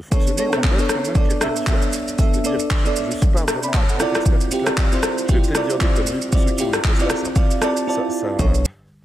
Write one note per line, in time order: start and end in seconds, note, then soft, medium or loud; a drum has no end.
0.11 0.33 B3 medium
0.11 0.34 D4 medium
0.11 0.34 A4 medium
0.11 0.34 C#5 medium
0.11 kick loud
0.11 shaker medium
0.27 shaker soft
0.37 0.69 B3 medium
0.37 0.70 D4 medium
0.37 0.70 A4 medium
0.37 0.71 C#5 medium
0.37 shaker medium
0.53 cross-stick medium
0.53 shaker medium
0.64 kick medium
0.64 clap medium
0.64 shaker medium
0.78 1.09 B3 medium
0.78 1.09 D4 medium
0.78 1.09 A4 medium
0.78 1.10 C#5 medium
0.78 shaker medium
0.89 cross-stick medium
0.89 shaker medium
1.05 shaker soft
1.15 1.37 B3 medium
1.15 1.37 D4 medium
1.15 1.37 A4 medium
1.15 1.38 D5 medium
1.15 kick loud
1.15 shaker medium
1.30 shaker medium
1.41 1.62 B3 medium
1.41 1.63 D4 medium
1.41 1.63 A4 medium
1.41 1.64 E5 medium
1.41 cross-stick medium
1.41 shaker medium
1.56 shaker soft
1.67 2.10 B3 medium
1.67 2.10 D4 medium
1.67 2.11 A4 medium
1.67 2.11 E5 medium
1.67 kick loud
1.67 clap medium
1.67 shaker medium
1.82 shaker medium
1.93 shaker loud
2.08 shaker soft
2.18 2.40 B3 medium
2.18 2.41 D4 medium
2.18 2.41 A4 medium
2.18 2.41 E5 medium
2.18 kick loud
2.18 shaker medium
2.34 shaker soft
2.44 2.76 B3 medium
2.44 2.77 D4 medium
2.44 2.77 A4 medium
2.44 2.77 D5 medium
2.44 shaker medium
2.59 shaker medium
2.70 kick loud
2.70 clap medium
2.70 shaker medium
2.85 3.15 B3 medium
2.85 3.16 D4 medium
2.85 3.16 A4 medium
2.85 3.17 D5 medium
2.85 shaker soft
2.96 shaker medium
3.11 shaker soft
3.22 kick loud
3.22 shaker medium
3.37 shaker medium
3.48 cross-stick medium
3.48 shaker medium
3.63 3.74 D5 medium
3.63 3.74 B5 medium
3.63 shaker medium
3.74 3.89 C#5 medium
3.74 3.89 A5 medium
3.74 kick loud
3.74 clap medium
3.74 shaker medium
3.89 4.14 A4 medium
3.89 4.14 F#5 medium
3.89 shaker medium
3.99 4.43 C4 medium
3.99 4.43 E4 medium
3.99 4.43 F4 medium
3.99 4.44 D5 loud
3.99 cross-stick medium
3.99 shaker medium
4.15 cross-stick medium
4.15 shaker soft
4.26 kick loud
4.26 shaker medium
4.41 shaker soft
4.51 4.83 C4 medium
4.51 4.84 E4 medium
4.51 4.84 F4 medium
4.51 4.84 G4 medium
4.51 shaker medium
4.66 cross-stick medium
4.66 shaker medium
4.77 kick loud
4.77 clap medium
4.77 shaker medium
4.92 5.22 C4 medium
4.92 5.23 E4 medium
4.92 5.23 F4 medium
4.92 5.24 C5 loud
4.92 shaker medium
5.03 cross-stick medium
5.03 shaker medium
5.18 shaker soft
5.29 5.50 C4 medium
5.29 5.51 E4 medium
5.29 5.51 F4 medium
5.29 5.52 G4 medium
5.29 kick loud
5.29 shaker medium
5.44 shaker medium
5.55 5.76 C4 medium
5.55 5.77 E4 medium
5.55 5.77 F4 medium
5.55 5.78 D5 medium
5.55 cross-stick medium
5.55 shaker medium
5.70 shaker medium
5.81 6.24 C4 medium
5.81 6.24 E4 medium
5.81 6.25 F4 medium
5.81 6.25 D5 medium
5.81 kick loud
5.81 clap medium
5.81 shaker medium
5.96 shaker medium
6.07 shaker loud
6.22 shaker soft
6.32 6.54 C4 medium
6.32 6.54 E4 medium
6.32 6.55 F4 medium
6.32 6.55 D5 medium
6.32 kick loud
6.32 shaker medium
6.47 shaker soft
6.58 6.90 C4 medium
6.58 6.91 E4 medium
6.58 6.91 F4 medium
6.58 6.91 G4 loud
6.58 shaker medium
6.73 cross-stick medium
6.73 shaker medium
6.84 kick loud
6.84 clap medium
6.84 shaker medium
6.99 7.29 C4 medium
6.99 7.30 E4 medium
6.99 7.30 F4 medium
6.99 7.10 D5 medium
6.99 shaker medium
7.10 cross-stick loud
7.10 shaker medium
7.25 shaker soft
7.35 7.57 C4 medium
7.35 7.58 E4 medium
7.35 7.58 F4 medium
7.35 7.59 D5 medium
7.35 7.60 F5 medium
7.35 kick loud
7.35 shaker medium
7.51 shaker medium
7.62 7.83 C4 medium
7.62 7.84 E4 medium
7.62 7.84 F4 medium
7.62 7.84 D5 loud
7.62 7.86 A5 medium
7.62 cross-stick medium
7.62 shaker medium
7.77 shaker medium
7.87 8.31 C4 medium
7.87 8.31 E4 medium
7.87 8.31 F4 medium
7.87 8.32 D5 medium
7.87 8.36 A5 medium
8.39 8.66 B1 loud
8.39 8.61 B3 medium
8.39 8.61 D4 medium
8.39 8.62 A4 medium
8.39 8.62 C#5 medium
8.39 kick loud
8.39 shaker medium
8.54 shaker soft